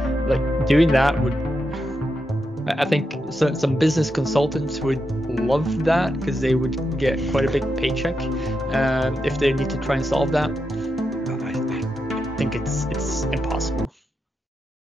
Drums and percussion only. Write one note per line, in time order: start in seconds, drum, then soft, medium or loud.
2.29 closed hi-hat medium
2.43 closed hi-hat soft
2.57 closed hi-hat medium
2.71 closed hi-hat soft
2.71 high tom soft
2.85 closed hi-hat medium
2.99 closed hi-hat soft
3.13 closed hi-hat medium
3.27 closed hi-hat soft
3.41 closed hi-hat medium
3.41 high tom soft
3.55 closed hi-hat soft
3.83 closed hi-hat soft
3.97 closed hi-hat medium
4.11 closed hi-hat soft
4.11 high tom soft
4.25 closed hi-hat medium
4.39 closed hi-hat soft
4.53 closed hi-hat medium
4.67 closed hi-hat soft
4.81 closed hi-hat medium
4.81 high tom soft
4.95 closed hi-hat soft
5.09 closed hi-hat medium
5.24 closed hi-hat soft
5.37 closed hi-hat medium
5.51 closed hi-hat soft
5.51 high tom soft
5.65 closed hi-hat medium
5.80 closed hi-hat soft
5.93 closed hi-hat soft
6.08 closed hi-hat soft
6.22 closed hi-hat medium
6.22 high tom soft
6.35 closed hi-hat soft
6.50 closed hi-hat medium
6.64 closed hi-hat soft
6.78 closed hi-hat medium
6.92 closed hi-hat soft
6.92 high tom soft
7.06 closed hi-hat medium
7.20 closed hi-hat soft
7.34 closed hi-hat medium
7.48 closed hi-hat soft
7.62 closed hi-hat medium
7.62 high tom soft
7.76 closed hi-hat soft
7.90 closed hi-hat medium
8.04 closed hi-hat soft
8.32 closed hi-hat soft
8.32 high tom soft
8.46 closed hi-hat medium
8.60 closed hi-hat soft
8.74 closed hi-hat medium
8.88 closed hi-hat soft
9.02 closed hi-hat medium
9.02 high tom soft
9.16 closed hi-hat soft
9.30 closed hi-hat medium
9.44 closed hi-hat soft
9.58 closed hi-hat medium
9.72 closed hi-hat soft
9.72 high tom soft
9.86 closed hi-hat medium
10.00 closed hi-hat soft
10.14 closed hi-hat medium
10.28 closed hi-hat soft
10.42 closed hi-hat soft
10.42 high tom soft
10.56 closed hi-hat soft
10.70 closed hi-hat medium
10.84 closed hi-hat soft
10.98 closed hi-hat medium
11.12 closed hi-hat soft
11.12 high tom soft
11.26 closed hi-hat medium
11.40 closed hi-hat soft
11.54 closed hi-hat medium
11.68 closed hi-hat soft
11.68 high tom soft
11.82 closed hi-hat medium
11.96 closed hi-hat soft
12.10 closed hi-hat medium
12.24 closed hi-hat soft
12.38 closed hi-hat medium
12.38 high tom soft
12.52 closed hi-hat soft
12.80 closed hi-hat soft
12.94 closed hi-hat medium
13.08 closed hi-hat soft
13.08 high tom soft
13.23 closed hi-hat medium
13.37 closed hi-hat soft
13.50 closed hi-hat medium
13.64 closed hi-hat soft
13.79 closed hi-hat medium
13.79 high tom soft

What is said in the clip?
Like doing that would I think so, some business consultants would love that because they would get quite a big paycheck um, if they need to try and solve that. I, I think it's it's impossible.